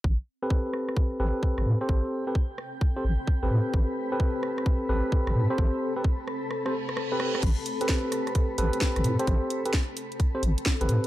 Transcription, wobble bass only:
X:1
M:4/4
L:1/16
Q:"Swing 16ths" 1/4=130
K:Am
V:1 name="Wobble bass" clef=bass
A,,, z8 z A,,, z2 A,,, A,, z | A,,, z8 z A,,, z2 A,,, A,, z | A,,, z8 z A,,, z2 A,,, A,, z | A,,, z12 z3 |
A,,, z8 z A,,, z2 A,,, A,, z | A,,, z8 z A,,, z2 A,,, A,, z |]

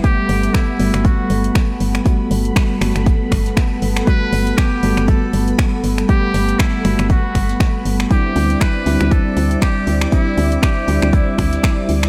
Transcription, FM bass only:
X:1
M:4/4
L:1/16
Q:"Swing 16ths" 1/4=119
K:G
V:1 name="FM bass" clef=bass
z2 G,,,2 z2 G,,, G,,,2 z G,,,2 z2 G,,,2 | z2 G,,,2 z2 G,,, G,,,2 z G,,,2 z2 G,,,2 | z2 G,,,2 z2 G,,, G,,,2 z G,,,2 z2 G,,,2 | z2 G,,,2 z2 G,,, G,,,2 z G,,,2 z2 G,,,2 |
z2 D,,2 z2 D,, D,,2 z D,,2 z2 D,,2 | z2 D,,2 z2 D,, D,,2 z D,,2 z2 D,,2 |]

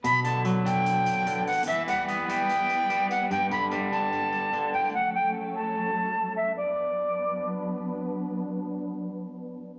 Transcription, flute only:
X:1
M:4/4
L:1/8
Q:1/4=147
K:Bm
V:1 name="Flute"
b a z g4 f | e f z g4 f | g b z a4 g | f g z a4 e |
d6 z2 | z8 |]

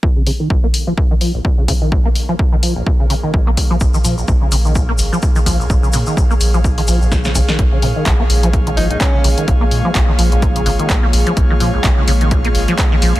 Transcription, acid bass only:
X:1
M:4/4
L:1/16
Q:"Swing 16ths" 1/4=127
K:Bbm
V:1 name="Acid bass" clef=bass
B,, D, D, E, B,,, B, z F, z E, F, B,,, B,, D, D, E, | B,,, B, z F, z E, F, B,,, B,, D, D, E, B,,, B, z F, | z E, F, B,,, B,, D, D, E, B,,, B, z F, z E, F, B,,, | B,, D, D, E, B,,, B, z F, z E, F, B,,, B,, D, D, E, |
B,, D, D, E, B,,, B, z F, z E, F, B,,, B,, D, D, E, | B,,, B, z F, z E, F, B,,, B,, D, D, E, B,,, B, z F, | z E, F, B,,, B,, D, D, E, B,,, B, z F, z E, F, B,,, |]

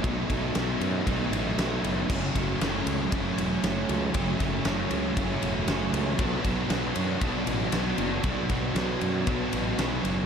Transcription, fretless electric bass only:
X:1
M:4/4
L:1/8
Q:1/4=117
K:Bdor
V:1 name="Fretless electric bass" clef=bass
B,,, B,,, B,,, F,, B,,, A,,, B,,, F,,, | F,,, F,,, F,,, C,, F,,, E,,, F,,, C,, | F,,, F,,, F,,, C,, F,,, E,,, F,,, C,, | B,,, B,,, B,,, F,, B,,, A,,, B,,, F,,, |
B,,, B,,, B,,, F,, B,,, A,,, B,,, F,,, |]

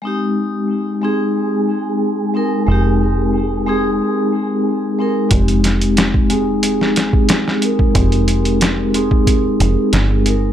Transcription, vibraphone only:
X:1
M:4/4
L:1/8
Q:1/4=91
K:Fm
V:1 name="Vibraphone"
[A,CEG]3 [A,CEA] z3 [A,CEB] | [A,CEG]3 [A,CEA] z3 [A,CEB] | [A,CG]3 [A,CEA] z3 [A,CEB] | [A,CEG]3 [A,CEA] z3 [A,CEB] |]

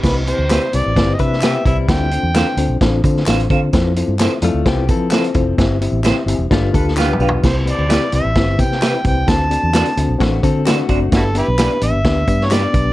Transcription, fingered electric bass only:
X:1
M:4/4
L:1/16
Q:1/4=130
K:C
V:1 name="Fingered electric bass" clef=bass
C,,3 D,,2 z C,, A,,, G,,,2 C,4 C,,2 | D,,3 E,,2 z D,, B,,, A,,,2 D,2 A,,,2 D,2 | F,,3 G,,2 z F,, D,, C,,2 F,4 F,,,2 | G,,,3 A,,,2 z G,,, E,,, G,,,2 D,,4 B,,,2 |
C,,3 D,,2 z C,, A,,, G,,,2 C,4 C,,2 | D,,3 E,,2 z D,, B,,, A,,,2 D,4 ^F,,,2 | G,,,3 B,,,2 z A,,, G,,, D,,2 G,,4 B,,,2 |]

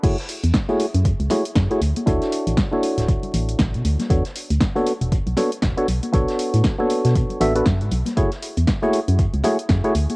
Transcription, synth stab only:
X:1
M:4/4
L:1/16
Q:"Swing 16ths" 1/4=118
K:F#m
V:1 name="Synth stab"
[A,EFGc] z4 [A,EFGc] z4 [A,EFGc] z2 [A,EFGc] z2 | [DEFAc]4- [DEFAc] [DEFAc]8- [DEFAc]3 | [B,DFAc] z4 [B,DFAc] z4 [B,DFAc] z2 [B,DFAc] z2 | [B,DFAc]4- [B,DFAc] [B,DFAc]4- [B,DFAc] [B,DFAe] [B,DFAB] z4 |
[A,EFGc] z4 [A,EFGc] z4 [A,EFGc] z2 [A,EFGc] z2 |]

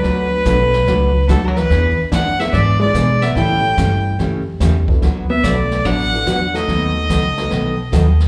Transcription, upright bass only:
X:1
M:4/4
L:1/8
Q:"Swing" 1/4=144
K:Bm
V:1 name="Upright bass" clef=bass
D,,2 B,,,2 C,,2 D,,2 | E,, z F,,2 ^G,,2 B,,2 | A,,2 G,,2 F,,2 E,,2 | D,,2 B,,,2 A,,,2 E,,2 |
^D,,2 C,,2 B,,,2 D,,2 |]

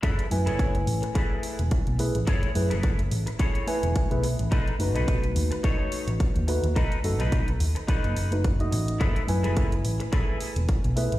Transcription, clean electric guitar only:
X:1
M:4/4
L:1/16
Q:"Swing 16ths" 1/4=107
K:F#dor
V:1 name="Clean electric guitar"
[EGAB]2 z [EGAc]2 z3 [EGAB]3 z4 z | [EGAc]2 z [EGAB]2 z3 [EGAc]3 z4 z | [DAB]2 z [DAB]2 z3 [DAc]3 z4 z | [DAB]2 z [DAB]2 z3 [DAB]3 z4 z |
[EGAB]2 z [EGAB]2 z3 [EGAB]3 z4 z |]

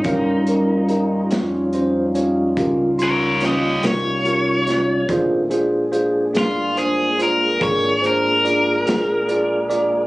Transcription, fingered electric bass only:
X:1
M:12/8
L:1/8
Q:3/8=48
K:Eb
V:1 name="Fingered electric bass" clef=bass
G,,3 F,,3 _D,,3 C,,3 | z3 G,,,3 A,,,3 B,,,3 |]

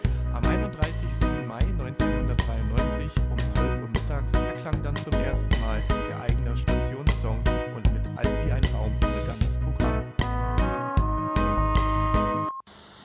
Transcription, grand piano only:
X:1
M:4/4
L:1/8
Q:1/4=77
K:G#phr
V:1 name="Grand piano"
z [DFBd] z [DFBd] z [DGBd] z [DGBd] | z [DFBd] z [DFBd] z [DGBd] z [DGBd] | z [DFBd] z [DFBd] z [DGBd] z [DGBd] | z [DFBd] z [DFBd] z [DGBd] z [DGBd] |]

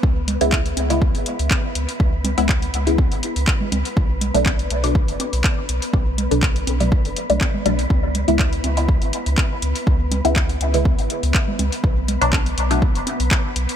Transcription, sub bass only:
X:1
M:4/4
L:1/16
Q:"Swing 16ths" 1/4=122
K:C#phr
V:1 name="Sub bass" clef=bass
C,,3 C,,3 C,,3 G,,, z C,, z2 C,, z | C,,3 C,,3 C,,3 G,,, z C,, z2 C,, z | B,,,3 B,,,3 B,,,3 F,,, z B,,, z2 B,,, z | B,,,3 B,,,3 B,,,3 F,,, z B,,, z2 B,,,2 |
C,,3 C,,3 C,,3 G,,, z C,, z2 C,, z | C,,3 C,,3 C,,3 G,,, z C,, z2 C,, z | B,,,3 B,,,3 B,,,3 F,,, z B,,, z2 B,,, z |]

